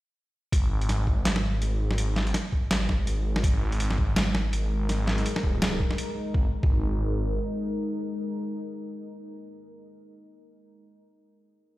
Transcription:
0.52 detuned saw bass G#1, kick, closed hi-hat
0.81 closed hi-hat
0.89 snare, closed hi-hat
1.07 detuned saw bass G#1, kick
1.25 snare, closed hi-hat
1.36 snare
1.61 detuned saw bass G#1, closed hi-hat
1.91 snare
1.98 closed hi-hat
2.16 snare
2.27 closed hi-hat
2.34 snare, closed hi-hat
2.53 kick
2.70 detuned saw bass G#1, snare, closed hi-hat
2.89 kick, snare
3.07 closed hi-hat
3.36 snare
3.43 detuned saw bass G#1, ambient pad G#3 D#4 A#4, kick, closed hi-hat
3.72 closed hi-hat
3.80 closed hi-hat
3.91 snare
3.98 detuned saw bass G#1, kick
4.16 snare, closed hi-hat
4.35 snare
4.53 detuned saw bass G#1, closed hi-hat
4.89 snare, closed hi-hat
5.07 snare
5.18 closed hi-hat
5.26 closed hi-hat
5.36 snare
5.44 detuned saw bass D#1, kick
5.62 snare, closed hi-hat
5.80 kick
5.91 snare
5.98 closed hi-hat
6.34 detuned saw bass G#1, ambient pad G#3 D#4 A#4, kick
6.63 detuned saw bass G#1, kick

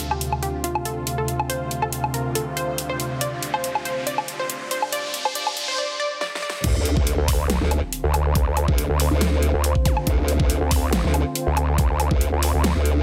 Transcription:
Already playing: analog synth pad D2 C3 F4, ambient pad D4 G4 F5, riser
0.01 ambient pad C5
0.11 synth pluck G4, low woodblock
0.21 closed hi-hat
0.32 low woodblock
0.43 synth pluck G4, closed hi-hat
0.64 synth pluck F4, closed hi-hat
0.75 low woodblock
0.85 synth pluck A4, closed hi-hat
1.07 closed hi-hat
1.18 synth pluck A4
1.28 closed hi-hat
1.40 low woodblock
1.49 synth pluck C5, closed hi-hat
1.71 closed hi-hat
1.82 synth pluck A4, low woodblock
1.93 closed hi-hat
2.04 low woodblock
2.14 synth pluck A#4, closed hi-hat
2.35 synth pluck A4, closed hi-hat
2.57 synth pluck C5, closed hi-hat
2.78 closed hi-hat
2.89 synth pluck C5
3.00 closed hi-hat
3.21 synth pluck D5, closed hi-hat
3.43 closed hi-hat
3.54 synth pluck C5, low woodblock
3.64 ambient pad D5, closed hi-hat
3.75 low woodblock
3.85 synth pluck C5, closed hi-hat
4.07 synth pluck D5, closed hi-hat
4.18 low woodblock
4.28 closed hi-hat
4.40 synth pluck C5
4.50 closed hi-hat
4.71 synth pluck C5, closed hi-hat
4.82 low woodblock
4.93 synth pluck D5, closed hi-hat
5.14 closed hi-hat
5.25 synth pluck C5, low woodblock
5.35 synth pluck D5, closed hi-hat
5.47 low woodblock
5.57 closed hi-hat
5.68 synth pluck C5
5.78 synth pluck D5
6.00 synth pluck D5
6.21 synth pluck D5, snare
6.35 snare
6.42 synth pluck D5
6.50 snare
6.64 wobble bass D2, analog synth pad D3 C4 F4, kick, closed hi-hat, crash, sub drop
6.85 closed hi-hat
6.94 wobble bass D2, ambient pad C5, kick
7.07 closed hi-hat
7.18 wobble bass D2
7.28 kick, open hi-hat
7.50 snare, closed hi-hat
7.61 wobble bass D2, snare
7.71 closed hi-hat, low woodblock
7.93 closed hi-hat
8.04 wobble bass D2
8.14 closed hi-hat, low woodblock
8.35 kick, closed hi-hat
8.57 closed hi-hat, low woodblock
8.68 wobble bass D2, kick
8.78 closed hi-hat
8.89 wobble bass D2
9.00 open hi-hat
9.11 wobble bass D2
9.21 snare, closed hi-hat
9.43 closed hi-hat
9.54 wobble bass D2
9.64 closed hi-hat
9.75 kick
9.85 kick, closed hi-hat, zap
9.97 low woodblock
10.07 wobble bass D2, kick, closed hi-hat
10.28 closed hi-hat
10.40 wobble bass D2, kick
10.50 closed hi-hat
10.61 wobble bass D2
10.71 kick, open hi-hat
10.93 snare, closed hi-hat
11.04 wobble bass D2, snare
11.14 closed hi-hat, low woodblock
11.35 closed hi-hat
11.47 wobble bass D2
11.57 closed hi-hat, low woodblock
11.78 kick, closed hi-hat
12.00 closed hi-hat, low woodblock
12.11 wobble bass D2, kick
12.21 closed hi-hat
12.32 wobble bass D2
12.43 open hi-hat
12.54 wobble bass D2
12.64 snare, closed hi-hat
12.75 wobble bass D2
12.85 closed hi-hat

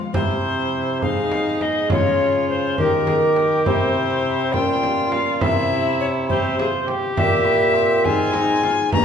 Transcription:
Already playing: harp F3 G#3 C4
0.13 harp C3 C4 E4, bassoon C3, cor anglais E4, recorder C5, frame drum
1.02 harp G#2 G#3 C4 D#4, bassoon G#2, cor anglais D#4, viola G#4, recorder F5, frame drum
1.32 frame drum
1.61 recorder D#5, frame drum
1.90 harp C#3 G#3 F4, bassoon C#3, viola F4, cor anglais F4, recorder C#5, frame drum
2.49 recorder C5
2.78 harp D#3 D#4 G4, bassoon D#3, cor anglais G4, viola G4, recorder A#4, frame drum
3.07 viola G#4, frame drum
3.36 viola G4, frame drum
3.65 harp C3 C4 E4 G4, bassoon C3, cor anglais E4, recorder C5, frame drum
4.53 harp A#2 C#4 F4 A#4, bassoon A#2, cor anglais F4, viola F4, recorder G5, frame drum
4.83 frame drum
5.12 recorder F5, frame drum
5.41 bassoon C3, harp C3, cor anglais E4, viola E4, recorder E5, frame drum
6.00 recorder C#5
6.29 harp C4 E4 G4, cor anglais E4, viola G4, recorder C5, frame drum
6.59 cor anglais F4, viola G#4, frame drum
6.87 cor anglais G4, viola G4, frame drum
7.16 harp A#2, bassoon A#2, cor anglais G4, recorder E5, frame drum
7.45 cor anglais E4
7.75 cor anglais C4
8.04 harp G#2 C4 D#4 G#4, bassoon G#2, viola F4, recorder G#5, frame drum
8.34 viola D#4, frame drum
8.63 viola F4, frame drum
8.92 harp G2 A#3 G4 C#5, bassoon G2, cor anglais C#4, viola G4, recorder A#5, frame drum

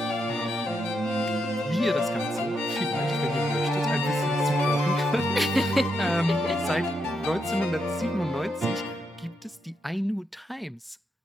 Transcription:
Already playing: cello A#2, viola D4, violin D5 G5
0.10 viola F4, violin F5
0.29 viola D4, violin A#5
0.48 viola A#3, violin G5
0.66 cello A2, viola F3, violin C5 F5
0.85 viola A3, violin G5
1.05 viola C4, violin F5
1.25 viola F4
1.44 viola C4
1.62 viola A3
1.79 cello A#2, viola F3, violin D5
1.98 viola A#3, violin F5
2.18 viola D4, violin G5
2.36 viola F4, violin F5
2.55 viola D4, violin A#4 A#5
2.74 viola A#3, violin G5
2.92 cello D3, viola F3, violin F5
3.11 viola A#3, violin G5
3.30 viola D4, violin F5
3.48 viola F4, violin G5
3.66 viola D4, violin A5
3.85 viola A#3, violin A#5
4.03 cello D3, viola A4, violin C5 A5
4.22 viola F#4, violin D5
4.40 viola A4, violin C5
4.59 viola F#4, violin D5 D6
4.78 viola A4, violin C5 C6
4.96 viola F#4, violin D5 A5
5.14 cello G2, viola A#3, violin A#4 A#5
5.33 viola D4, violin G4
5.53 viola A#3, violin A#4
5.70 viola D4, violin G4 C6
5.84 violin C6
5.90 viola A#3, violin A#4 A#5
6.09 viola D4, violin G4
6.28 cello F2, viola F4, violin A4 D5
6.46 viola D4, violin F4 F5
6.64 viola F4, violin A4 G5
6.82 viola D4, violin F4 F5
7.02 cello D#2, viola A#3, violin G4 A5
7.23 viola D#4, violin A#4 G5
7.41 cello F2, viola F4, violin A#4 F5
7.61 viola D#4, violin C5 D#5
7.80 viola F4, violin A#4 D5
8.01 viola D#4, violin C5
8.20 viola F4, violin A4 C5
8.40 viola D#4, violin C5
8.60 cello A#2, viola D4, violin F4 A#4

